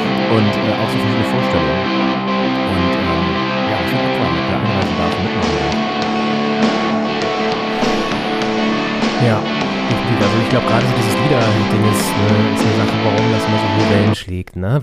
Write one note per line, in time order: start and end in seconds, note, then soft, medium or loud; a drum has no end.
0.03 0.31 C2 medium
0.03 0.62 C3 medium
0.03 0.63 G3 medium
0.03 0.32 C4 medium
0.03 0.34 E4 medium
0.03 0.35 G4 medium
0.07 0.36 C5 loud
0.32 0.61 C2 medium
0.32 0.64 C4 medium
0.32 0.64 E4 medium
0.32 0.65 G4 medium
0.37 0.66 C5 loud
0.62 1.82 C3 loud
0.62 1.83 G3 medium
0.62 0.80 C4 loud
0.62 0.79 E4 loud
0.62 0.78 G4 loud
0.66 0.92 C2 medium
0.66 0.76 C5 loud
0.76 0.94 E4 medium
0.76 0.95 G4 medium
0.76 0.96 C5 medium
0.81 0.92 C4 medium
0.92 1.21 C2 medium
0.92 1.12 C4 medium
0.92 1.11 E4 medium
0.92 1.09 G4 medium
0.97 1.07 C5 medium
1.08 1.40 E4 medium
1.08 1.39 G4 medium
1.08 1.37 C5 medium
1.14 1.42 C4 medium
1.26 1.78 C2 medium
1.38 1.53 E4 medium
1.38 1.55 G4 medium
1.38 1.56 C5 medium
1.43 1.51 C4 medium
1.53 1.84 C4 medium
1.53 1.84 E4 medium
1.53 1.85 G4 medium
1.57 1.86 C5 medium
1.83 2.11 C2 medium
1.83 2.28 C3 medium
1.83 2.29 G3 medium
1.83 2.01 C4 medium
1.83 2.00 E4 loud
1.87 1.99 G4 loud
1.87 1.97 C5 medium
1.98 2.13 E4 medium
1.98 2.13 G4 medium
1.98 2.14 C5 medium
2.02 2.12 C4 medium
2.14 2.41 C2 medium
2.14 muted overdriven electric guitar stroke medium
2.28 2.44 E4 medium
2.28 2.45 G4 medium
2.28 2.46 C5 medium
2.33 2.44 C4 medium
2.43 2.70 C2 medium
2.43 3.01 C3 medium
2.43 3.02 G3 medium
2.43 2.72 C4 medium
2.43 2.74 E4 medium
2.43 2.75 G4 medium
2.47 2.76 C5 medium
2.73 3.00 C2 medium
2.73 3.03 C4 medium
2.73 3.04 E4 medium
2.73 3.04 G4 medium
2.77 3.05 C5 loud
3.02 3.30 C2 medium
3.02 3.48 C3 loud
3.02 3.48 G3 loud
3.02 3.20 C4 medium
3.02 3.19 E4 loud
3.02 3.17 G4 loud
3.06 3.15 C5 loud
3.17 3.33 E4 medium
3.17 3.34 G4 medium
3.17 3.35 C5 medium
3.22 3.30 C4 medium
3.32 3.60 C2 medium
3.32 3.50 C4 medium
3.32 3.49 E4 medium
3.32 3.47 G4 medium
3.36 3.45 C5 medium
3.46 3.76 E4 medium
3.46 3.76 G4 medium
3.46 3.73 C5 medium
3.51 3.78 C4 medium
3.64 4.17 C2 medium
3.75 3.92 E4 medium
3.75 3.94 G4 medium
3.75 3.94 C5 medium
3.79 3.90 C4 medium
3.91 4.21 C4 medium
3.91 4.22 E4 medium
3.91 4.23 G4 medium
3.96 4.24 C5 medium
4.20 4.50 C2 medium
4.20 4.67 C3 medium
4.20 4.67 G3 loud
4.20 4.39 C4 medium
4.20 4.37 E4 loud
4.20 4.36 G4 loud
4.25 4.34 C5 loud
4.35 4.51 E4 medium
4.35 4.52 G4 medium
4.35 4.52 C5 medium
4.40 4.51 C4 medium
4.52 4.80 C2 medium
4.52 muted overdriven electric guitar stroke soft
4.65 4.81 E4 medium
4.65 4.81 G4 medium
4.65 4.80 C5 medium
4.70 4.82 C4 medium
4.81 5.41 D2 medium
4.81 5.10 A2 medium
4.81 5.12 D3 medium
4.81 5.14 A3 medium
4.81 kick loud
4.81 open hi-hat medium
4.85 5.15 F#4 medium
5.11 5.39 D1 medium
5.11 5.42 A2 medium
5.11 5.43 D3 medium
5.11 5.45 A3 medium
5.11 kick medium
5.16 5.45 F#4 medium
5.42 5.69 D1 medium
5.42 6.59 D2 loud
5.42 5.70 A2 loud
5.42 5.62 D3 loud
5.42 5.59 A3 medium
5.42 5.57 F#4 loud
5.42 snare loud
5.42 open hi-hat medium
5.57 5.75 A3 medium
5.57 5.76 F#4 medium
5.62 5.74 D3 medium
5.72 5.99 D1 medium
5.72 6.17 A2 medium
5.72 5.90 D3 medium
5.72 5.89 A3 medium
5.72 kick loud
5.77 5.86 F#4 medium
5.87 6.17 A3 medium
5.87 6.14 F#4 medium
5.91 6.19 D3 medium
6.02 6.55 D1 medium
6.02 kick loud
6.02 open hi-hat medium
6.15 6.31 A3 medium
6.15 6.33 F#4 medium
6.20 6.30 D3 medium
6.29 6.60 A2 medium
6.29 6.61 D3 medium
6.29 6.61 A3 medium
6.34 6.62 F#4 medium
6.60 6.89 D1 medium
6.60 7.06 D2 medium
6.60 6.89 A2 medium
6.60 6.77 D3 loud
6.60 6.75 A3 loud
6.60 snare loud
6.60 open hi-hat medium
6.64 6.72 F#4 loud
6.73 6.89 A3 medium
6.73 6.90 F#4 medium
6.79 6.89 D3 medium
6.90 7.18 D1 medium
6.90 muted overdriven electric guitar stroke soft
7.05 7.21 A3 medium
7.05 7.22 F#4 medium
7.09 7.21 D3 medium
7.19 7.49 D1 medium
7.19 7.78 D2 medium
7.19 7.48 A2 medium
7.19 7.50 D3 medium
7.19 7.51 A3 medium
7.19 kick loud
7.19 open hi-hat medium
7.23 7.53 F#4 medium
7.50 7.78 D1 medium
7.50 7.79 A2 medium
7.50 7.81 D3 medium
7.50 7.82 A3 medium
7.50 kick medium
7.54 7.83 F#4 medium
7.79 8.25 D2 medium
7.79 8.09 A2 loud
7.79 7.97 D3 loud
7.79 7.96 A3 loud
7.79 snare loud
7.79 open hi-hat medium
7.84 8.09 D1 medium
7.84 7.93 F#4 loud
7.94 8.11 A3 medium
7.94 8.12 F#4 medium
7.98 8.10 D3 medium
8.10 8.38 D1 medium
8.10 8.55 A2 medium
8.10 8.28 D3 medium
8.10 8.26 A3 medium
8.10 8.24 F#4 medium
8.10 kick medium
8.25 8.55 A3 medium
8.25 8.53 F#4 medium
8.29 8.58 D3 medium
8.42 8.95 D1 medium
8.42 kick loud
8.42 open hi-hat medium
8.54 8.71 A3 medium
8.54 8.73 F#4 medium
8.59 8.70 D3 medium
8.69 8.99 A2 medium
8.69 9.00 D3 medium
8.69 9.01 A3 medium
8.74 9.03 F#4 medium
8.99 9.28 D1 medium
8.99 9.45 D2 loud
8.99 9.30 A2 medium
8.99 9.18 D3 loud
8.99 9.16 A3 medium
8.99 snare loud
8.99 open hi-hat medium
9.04 9.14 F#4 loud
9.15 9.31 A3 medium
9.15 9.31 F#4 medium
9.20 9.30 D3 medium
9.31 9.57 D1 medium
9.31 muted overdriven electric guitar stroke soft
9.46 9.60 A3 medium
9.46 9.59 F#4 medium
9.50 9.61 D3 medium
9.61 9.87 C2 medium
9.61 10.19 C3 medium
9.61 10.21 G3 medium
9.61 9.89 C4 medium
9.61 9.91 E4 medium
9.61 9.92 G4 loud
9.61 kick loud
9.61 open hi-hat soft
9.66 9.93 C5 medium
9.90 10.17 C2 medium
9.90 10.21 C4 medium
9.90 10.23 E4 medium
9.90 10.24 G4 medium
9.90 kick medium
9.94 10.24 C5 medium
10.20 10.47 C2 medium
10.20 10.65 C3 medium
10.20 11.39 G3 loud
10.20 10.39 C4 loud
10.20 10.38 E4 loud
10.20 10.37 G4 loud
10.20 snare loud
10.20 open hi-hat medium
10.25 10.35 C5 loud
10.36 10.51 E4 medium
10.36 10.53 G4 medium
10.36 10.54 C5 medium
10.40 10.49 C4 medium
10.50 10.77 C2 medium
10.50 10.68 C4 medium
10.50 10.66 E4 medium
10.50 10.65 G4 medium
10.50 kick loud
10.55 10.64 C5 medium
10.65 10.98 E4 medium
10.65 10.96 G4 medium
10.65 10.95 C5 medium
10.65 snare soft
10.69 10.99 C4 medium
10.81 11.33 C2 loud
10.81 kick loud
10.81 open hi-hat medium
10.96 11.11 E4 medium
10.96 11.12 G4 medium
10.96 11.13 C5 medium
11.00 11.08 C4 medium
11.09 11.40 C4 medium
11.09 11.41 E4 medium
11.09 11.41 G4 medium
11.14 11.42 C5 medium
11.39 11.67 C2 medium
11.39 11.84 C3 medium
11.39 11.84 G3 loud
11.39 11.57 C4 medium
11.39 11.55 E4 medium
11.39 11.54 G4 loud
11.39 snare loud
11.39 open hi-hat medium
11.43 11.52 C5 loud
11.53 11.69 E4 medium
11.53 11.69 G4 medium
11.53 11.70 C5 medium
11.58 11.69 C4 medium
11.69 11.95 G#1 medium
11.69 muted overdriven electric guitar stroke soft
11.83 11.98 E4 medium
11.83 11.98 G4 medium
11.83 11.97 C5 medium
11.88 11.99 C4 medium
11.98 12.25 A1 medium
11.98 12.57 A2 medium
11.98 12.58 E3 medium
11.98 12.27 A3 medium
11.98 12.28 C#4 medium
11.98 12.30 E4 medium
11.98 kick loud
11.98 open hi-hat medium
12.03 12.31 A4 loud
12.28 12.55 A1 medium
12.28 12.58 A3 medium
12.28 12.60 C#4 medium
12.28 12.61 E4 medium
12.28 kick medium
12.32 12.61 A4 medium
12.58 12.84 A1 medium
12.58 13.02 A2 loud
12.58 13.03 E3 medium
12.58 12.76 A3 loud
12.58 12.75 C#4 loud
12.58 snare loud
12.58 open hi-hat medium
12.62 12.74 E4 loud
12.62 12.72 A4 loud
12.73 12.88 C#4 medium
12.73 12.90 E4 medium
12.73 12.91 A4 medium
12.77 12.87 A3 medium
12.88 13.14 A1 medium
12.88 13.07 A3 medium
12.88 13.05 C#4 medium
12.88 13.04 E4 medium
12.88 kick medium
12.93 13.02 A4 medium
13.03 13.34 C#4 medium
13.03 13.33 E4 medium
13.03 13.31 A4 medium
13.08 13.35 A3 medium
13.18 13.70 A1 medium
13.18 kick loud
13.18 open hi-hat medium
13.32 13.46 C#4 medium
13.32 13.48 E4 medium
13.32 13.50 A4 medium
13.36 13.45 A3 medium
13.47 13.77 A3 medium
13.47 13.78 C#4 medium
13.47 13.79 E4 medium
13.51 13.80 A4 medium
13.76 14.02 A1 medium
13.76 14.14 A2 medium
13.76 14.14 E3 medium
13.76 13.94 A3 loud
13.76 13.93 C#4 loud
13.76 snare medium
13.80 13.91 E4 loud
13.80 13.90 A4 loud
13.91 14.05 C#4 medium
13.91 14.06 E4 medium
13.91 14.06 A4 medium
13.91 high tom medium
13.95 14.05 A3 medium
14.06 14.14 C#2 medium
14.06 muted overdriven electric guitar stroke soft
14.06 mid tom medium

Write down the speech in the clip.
und äh, auch so verschiedene Vorstellungen. Und ähm, ja, muss man abwarten, ob der einreisen darf und mitmachen darf. Ja, definitiv. Also ich glaube, gerade so dieses Lieder-Ding ist eine, ist eine Sache, warum das immer so hohe Wellen schlägt, ne?